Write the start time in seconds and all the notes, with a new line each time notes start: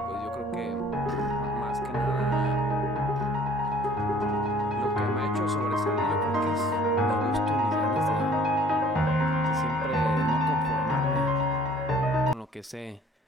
Already playing: A#2 F3 A#3 F4 A#4 C#5 F5
0.00 C#6
0.14 F5
0.27 C#5
0.40 A#3
0.52 F3
0.66 A#3
0.80 F3
0.92 C#2 G#5
1.05 G#4
1.18 G#3 G#5
1.30 A#5
1.44 G#5
1.56 A#5
1.69 G#5
1.82 G#4
1.94 C2 G#5
2.06 G#4
2.19 G#3 G#5
2.32 D#4 A#5
2.44 G#5
2.57 A#5
2.70 D#4 G#5
2.83 G#4
2.96 C#2 G#5
3.09 G#4
3.20 G#3 G#5
3.34 A#5
3.46 G#5
3.59 A#5
3.72 G#5
3.84 G#4
3.97 G#2 G#5
4.09 G#4
4.22 G#3 G#5
4.33 A#5
4.46 G#5
4.59 A#5
4.71 G#5
4.84 G#4
4.96 G#2 C6
5.08 G#4
5.22 G#3 C6
5.35 D#4 C#6
5.47 C6
5.61 C#6
5.72 D#4 C6
5.86 G#4
5.98 G2 A#5
6.10 A#4
6.22 A#3 A#5
6.34 D#4 C6
6.46 A#5
6.59 D#4 C6
6.72 A#3 A#5
6.84 A#4
6.97 G#2 G#5
7.10 C5
7.21 C4 G#5
7.34 D#4 A#5
7.46 G#5
7.59 A#5
7.72 D#4 G#5
7.83 C5
7.96 D#3 G#5
8.08 C5
8.20 C4 G#5
8.32 D#4 A#5
8.45 G#5
8.57 A#5
8.69 D#4 G#5
8.82 C5
8.95 D#2 A#5
9.07 C5
9.20 C4 A#5
9.32 C6
9.44 A#5
9.57 C6
9.69 A#5
9.82 C5
9.93 D#2 A5
10.05 C5
10.17 C4 A5
10.28 A#5
10.41 A5
10.53 A#5
10.65 A5
10.78 C5
10.90 C#2 A#5
11.03 C#5
11.16 C#4 A#5
11.27 C6
11.40 A#5
11.53 C6
11.65 A#5
11.77 C#5
11.89 C2 A5
12.03 D#5
12.14 D#4 A5
12.26 A#5